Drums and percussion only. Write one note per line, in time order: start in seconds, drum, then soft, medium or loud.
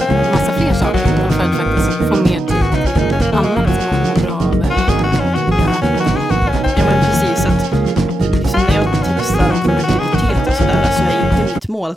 0.00 snare soft
0.09 closed hi-hat medium
0.09 high conga medium
0.09 low conga medium
0.22 closed hi-hat soft
0.22 high conga medium
0.22 shekere medium
0.33 snare medium
0.33 closed hi-hat medium
0.33 high conga medium
0.33 shekere medium
0.48 closed hi-hat soft
0.48 shekere soft
0.56 closed hi-hat medium
0.56 high conga medium
0.56 shekere medium
0.70 kick medium
0.70 snare soft
0.70 closed hi-hat soft
0.81 kick medium
0.81 closed hi-hat medium
0.81 low conga loud
0.81 shekere soft
0.94 kick medium
0.94 snare soft
0.94 shekere medium
1.04 kick medium
1.04 snare soft
1.04 closed hi-hat medium
1.04 low conga medium
1.04 shekere medium
1.17 closed hi-hat soft
1.17 high conga medium
1.30 snare medium
1.30 closed hi-hat medium
1.30 shekere medium
1.44 shekere soft
1.53 closed hi-hat medium
1.53 shekere medium
1.67 closed hi-hat soft
1.77 kick medium
1.77 open hi-hat medium
1.77 high conga medium
1.77 low conga medium
1.77 shekere soft
1.91 closed hi-hat soft
1.91 shekere medium
2.01 closed hi-hat medium
2.01 high conga medium
2.01 low conga medium
2.14 closed hi-hat soft
2.14 high conga medium
2.14 shekere medium
2.25 snare medium
2.25 closed hi-hat medium
2.25 high conga loud
2.25 shekere medium
2.38 shekere soft
2.49 closed hi-hat medium
2.49 high conga medium
2.49 shekere medium
2.61 kick medium
2.61 snare soft
2.61 closed hi-hat soft
2.72 kick medium
2.72 snare soft
2.72 closed hi-hat medium
2.72 low conga medium
2.72 shekere soft
2.84 kick medium
2.84 shekere medium
2.95 kick medium
2.95 snare soft
2.95 closed hi-hat medium
2.95 low conga medium
2.95 shekere medium
3.10 high conga loud
3.20 kick medium
3.20 snare medium
3.20 closed hi-hat medium
3.20 shekere medium
3.34 shekere soft
3.43 closed hi-hat medium
3.43 shekere medium
3.57 closed hi-hat soft
3.57 high conga medium
3.67 kick medium
3.67 open hi-hat medium
3.67 high conga medium
3.67 low conga medium
3.67 shekere soft
3.80 shekere medium
3.92 snare soft
3.92 closed hi-hat medium
4.04 closed hi-hat soft
4.04 high conga medium
4.04 shekere medium
4.16 snare medium
4.16 closed hi-hat medium
4.16 high conga loud
4.16 shekere medium
4.30 closed hi-hat soft
4.30 shekere soft
4.40 snare soft
4.40 closed hi-hat medium
4.40 high conga medium
4.40 shekere medium
4.52 kick medium
4.52 closed hi-hat soft
4.64 kick medium
4.64 closed hi-hat medium
4.64 low conga medium
4.64 shekere soft
4.77 kick medium
4.77 shekere medium
4.87 kick medium
4.87 snare soft
4.87 closed hi-hat medium
4.87 low conga medium
4.87 shekere medium
4.99 closed hi-hat soft
4.99 high conga loud
5.12 snare medium
5.12 closed hi-hat medium
5.12 shekere loud
5.26 shekere soft
5.36 closed hi-hat medium
5.36 shekere medium
5.47 closed hi-hat soft
5.47 high conga medium
5.59 kick medium
5.59 open hi-hat medium
5.59 high conga medium
5.59 low conga medium
5.59 shekere soft
5.72 snare soft
5.72 closed hi-hat soft
5.72 shekere medium
5.82 snare soft
5.82 closed hi-hat medium
5.82 low conga medium
5.95 closed hi-hat soft
5.95 high conga medium
5.95 shekere medium
6.06 snare medium
6.06 closed hi-hat medium
6.06 high conga medium
6.06 shekere medium
6.20 snare soft
6.20 shekere soft
6.29 closed hi-hat medium
6.29 high conga medium
6.29 shekere medium
6.41 kick medium
6.41 closed hi-hat soft
6.53 kick medium
6.53 snare soft
6.53 closed hi-hat medium
6.53 low conga medium
6.53 shekere soft
6.66 kick medium
6.66 shekere medium
6.77 kick loud
6.77 closed hi-hat medium
6.77 shekere medium
6.91 high conga medium
7.01 snare medium
7.01 closed hi-hat medium
7.01 shekere medium
7.15 snare soft
7.15 shekere soft
7.25 closed hi-hat medium
7.25 shekere medium
7.37 closed hi-hat soft
7.37 high conga medium
7.48 kick medium
7.48 open hi-hat medium
7.48 high conga medium
7.48 low conga medium
7.48 shekere soft
7.62 closed hi-hat soft
7.62 shekere medium
7.72 snare soft
7.72 closed hi-hat medium
7.72 low conga medium
7.85 snare soft
7.85 closed hi-hat soft
7.85 high conga medium
7.85 shekere medium
7.96 snare medium
7.96 closed hi-hat medium
7.96 high conga medium
7.96 shekere loud
8.10 closed hi-hat soft
8.10 shekere soft
8.20 closed hi-hat medium
8.20 high conga medium
8.20 shekere loud
8.33 kick medium
8.33 snare soft
8.33 closed hi-hat soft
8.44 kick medium
8.44 closed hi-hat medium
8.44 low conga medium
8.44 shekere soft
8.57 kick medium
8.57 shekere medium
8.68 kick medium
8.68 closed hi-hat medium
8.68 low conga medium
8.68 shekere medium
8.82 closed hi-hat soft
8.82 high conga medium
8.93 snare medium
8.93 closed hi-hat medium
8.93 shekere medium
9.07 snare soft
9.07 shekere soft
9.17 snare soft
9.17 closed hi-hat medium
9.17 shekere medium
9.29 closed hi-hat soft
9.29 high conga medium
9.40 kick medium
9.40 open hi-hat medium
9.40 high conga medium
9.40 low conga medium
9.40 shekere soft
9.53 closed hi-hat soft
9.53 shekere medium
9.64 closed hi-hat medium
9.64 high conga medium
9.64 low conga medium
9.77 snare soft
9.77 closed hi-hat soft
9.77 shekere medium
9.88 snare medium
9.88 closed hi-hat medium
9.88 high conga medium
9.88 shekere medium
10.02 snare soft
10.02 shekere soft
10.12 closed hi-hat medium
10.12 high conga medium
10.12 shekere loud
10.24 kick medium
10.24 closed hi-hat soft
10.35 kick medium
10.35 closed hi-hat soft
10.35 low conga medium
10.35 shekere soft
10.49 kick medium
10.49 shekere medium
10.59 kick loud
10.59 closed hi-hat medium
10.59 shekere medium
10.73 high conga loud
10.84 kick medium
10.84 snare medium
10.84 closed hi-hat soft
10.84 shekere medium
10.97 snare soft
10.97 shekere soft
11.08 snare soft
11.08 closed hi-hat medium
11.08 shekere medium
11.20 closed hi-hat soft
11.20 high conga medium
11.31 kick medium
11.31 open hi-hat medium
11.31 high conga medium
11.31 low conga medium
11.31 shekere soft
11.45 closed hi-hat soft
11.45 shekere medium
11.56 closed hi-hat medium
11.56 high conga medium
11.56 low conga medium